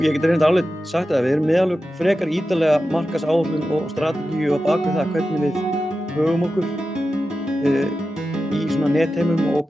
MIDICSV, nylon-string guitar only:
0, 0, Header, 1, 2, 480
1, 0, Start_track
1, 0, Key_signature, 4, "minor"
1, 0, Tempo, 811908
1, 1075, Time_signature, 6, 3, 24, 8
1, 1075, Tempo, 729927
1, 1555, Tempo, 707547
1, 3955, Tempo, 693642
1, 6386, End_track
2, 0, Start_track
2, 0, Title_t, "Nylon-string guitar"
2, 0, Program_c, 0, 24
2, 0, Note_on_c, 0, 44, 56
2, 0, Note_on_c, 0, 60, 45
2, 117, Note_on_c, 0, 51, 40
2, 259, Note_off_c, 0, 60, 0
2, 358, Note_on_c, 0, 56, 47
2, 500, Note_off_c, 0, 51, 0
2, 602, Note_on_c, 0, 68, 39
2, 747, Note_off_c, 0, 56, 0
2, 846, Note_on_c, 0, 60, 42
2, 988, Note_off_c, 0, 68, 0
2, 1051, Note_off_c, 0, 44, 0
2, 1075, Note_on_c, 0, 49, 62
2, 1076, Note_off_c, 0, 60, 0
2, 1192, Note_off_c, 0, 49, 0
2, 1198, Note_on_c, 0, 56, 52
2, 1203, Note_on_c, 0, 64, 60
2, 1305, Note_off_c, 0, 56, 0
2, 1306, Note_off_c, 0, 64, 0
2, 1316, Note_on_c, 0, 56, 54
2, 1426, Note_off_c, 0, 56, 0
2, 1434, Note_on_c, 0, 56, 57
2, 1438, Note_on_c, 0, 64, 54
2, 1542, Note_off_c, 0, 56, 0
2, 1544, Note_off_c, 0, 64, 0
2, 1551, Note_on_c, 0, 56, 48
2, 1556, Note_on_c, 0, 64, 53
2, 1664, Note_off_c, 0, 56, 0
2, 1665, Note_off_c, 0, 64, 0
2, 1677, Note_on_c, 0, 61, 65
2, 1794, Note_on_c, 0, 56, 60
2, 1872, Note_off_c, 0, 61, 0
2, 1908, Note_off_c, 0, 56, 0
2, 1916, Note_on_c, 0, 56, 53
2, 1920, Note_on_c, 0, 64, 55
2, 2027, Note_off_c, 0, 56, 0
2, 2028, Note_off_c, 0, 64, 0
2, 2037, Note_on_c, 0, 61, 58
2, 2157, Note_on_c, 0, 56, 51
2, 2162, Note_on_c, 0, 64, 62
2, 2230, Note_off_c, 0, 61, 0
2, 2266, Note_off_c, 0, 56, 0
2, 2267, Note_off_c, 0, 64, 0
2, 2276, Note_on_c, 0, 56, 57
2, 2282, Note_on_c, 0, 64, 53
2, 2385, Note_off_c, 0, 56, 0
2, 2388, Note_off_c, 0, 64, 0
2, 2396, Note_on_c, 0, 56, 53
2, 2516, Note_off_c, 0, 56, 0
2, 2516, Note_on_c, 0, 48, 77
2, 2632, Note_off_c, 0, 48, 0
2, 2635, Note_on_c, 0, 56, 49
2, 2640, Note_on_c, 0, 66, 64
2, 2744, Note_off_c, 0, 56, 0
2, 2744, Note_off_c, 0, 66, 0
2, 2756, Note_on_c, 0, 56, 60
2, 2863, Note_off_c, 0, 56, 0
2, 2870, Note_on_c, 0, 56, 59
2, 2875, Note_on_c, 0, 66, 63
2, 2981, Note_off_c, 0, 56, 0
2, 2983, Note_off_c, 0, 66, 0
2, 2991, Note_on_c, 0, 56, 57
2, 2995, Note_on_c, 0, 66, 65
2, 3101, Note_off_c, 0, 56, 0
2, 3103, Note_off_c, 0, 66, 0
2, 3109, Note_on_c, 0, 54, 67
2, 3231, Note_on_c, 0, 56, 67
2, 3301, Note_off_c, 0, 54, 0
2, 3339, Note_off_c, 0, 56, 0
2, 3347, Note_on_c, 0, 56, 63
2, 3350, Note_on_c, 0, 66, 65
2, 3456, Note_off_c, 0, 56, 0
2, 3457, Note_off_c, 0, 66, 0
2, 3469, Note_on_c, 0, 54, 62
2, 3589, Note_on_c, 0, 56, 61
2, 3591, Note_on_c, 0, 66, 62
2, 3661, Note_off_c, 0, 54, 0
2, 3698, Note_off_c, 0, 56, 0
2, 3699, Note_off_c, 0, 66, 0
2, 3710, Note_on_c, 0, 56, 58
2, 3714, Note_on_c, 0, 66, 71
2, 3820, Note_off_c, 0, 56, 0
2, 3822, Note_off_c, 0, 66, 0
2, 3833, Note_on_c, 0, 56, 58
2, 3953, Note_on_c, 0, 49, 82
2, 3954, Note_off_c, 0, 56, 0
2, 4073, Note_off_c, 0, 49, 0
2, 4077, Note_on_c, 0, 56, 58
2, 4080, Note_on_c, 0, 64, 61
2, 4187, Note_off_c, 0, 56, 0
2, 4187, Note_off_c, 0, 64, 0
2, 4199, Note_on_c, 0, 56, 64
2, 4313, Note_off_c, 0, 56, 0
2, 4321, Note_on_c, 0, 56, 65
2, 4325, Note_on_c, 0, 64, 70
2, 4426, Note_off_c, 0, 56, 0
2, 4429, Note_off_c, 0, 64, 0
2, 4436, Note_on_c, 0, 56, 67
2, 4439, Note_on_c, 0, 64, 67
2, 4542, Note_off_c, 0, 56, 0
2, 4544, Note_off_c, 0, 64, 0
2, 4554, Note_on_c, 0, 61, 72
2, 4676, Note_on_c, 0, 56, 78
2, 4744, Note_off_c, 0, 61, 0
2, 4787, Note_off_c, 0, 56, 0
2, 4794, Note_on_c, 0, 56, 68
2, 4799, Note_on_c, 0, 64, 71
2, 4900, Note_off_c, 0, 56, 0
2, 4902, Note_off_c, 0, 64, 0
2, 4914, Note_on_c, 0, 61, 74
2, 5036, Note_on_c, 0, 56, 65
2, 5042, Note_on_c, 0, 64, 69
2, 5103, Note_off_c, 0, 61, 0
2, 5142, Note_off_c, 0, 56, 0
2, 5143, Note_off_c, 0, 64, 0
2, 5152, Note_on_c, 0, 56, 60
2, 5156, Note_on_c, 0, 64, 80
2, 5260, Note_off_c, 0, 56, 0
2, 5262, Note_off_c, 0, 64, 0
2, 5272, Note_on_c, 0, 56, 71
2, 5392, Note_on_c, 0, 52, 99
2, 5394, Note_off_c, 0, 56, 0
2, 5512, Note_off_c, 0, 52, 0
2, 5512, Note_on_c, 0, 56, 66
2, 5514, Note_on_c, 0, 61, 79
2, 5624, Note_off_c, 0, 56, 0
2, 5624, Note_off_c, 0, 61, 0
2, 5635, Note_on_c, 0, 56, 81
2, 5743, Note_off_c, 0, 56, 0
2, 5752, Note_on_c, 0, 56, 70
2, 5758, Note_on_c, 0, 61, 75
2, 5862, Note_off_c, 0, 56, 0
2, 5865, Note_off_c, 0, 61, 0
2, 5871, Note_on_c, 0, 56, 68
2, 5875, Note_on_c, 0, 61, 74
2, 5980, Note_off_c, 0, 56, 0
2, 5982, Note_off_c, 0, 61, 0
2, 5998, Note_on_c, 0, 61, 83
2, 6111, Note_on_c, 0, 56, 79
2, 6187, Note_off_c, 0, 61, 0
2, 6222, Note_off_c, 0, 56, 0
2, 6230, Note_on_c, 0, 56, 75
2, 6235, Note_on_c, 0, 61, 85
2, 6340, Note_off_c, 0, 56, 0
2, 6343, Note_off_c, 0, 61, 0
2, 6352, Note_on_c, 0, 61, 68
2, 6386, Note_off_c, 0, 61, 0
2, 6386, End_track
0, 0, End_of_file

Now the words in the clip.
ég get reynda alveg sagt það, við erum með alveg frekar ítalega markasáallun og strategíu á baku það hvernig við höfum okkur uh, í svona netheimum og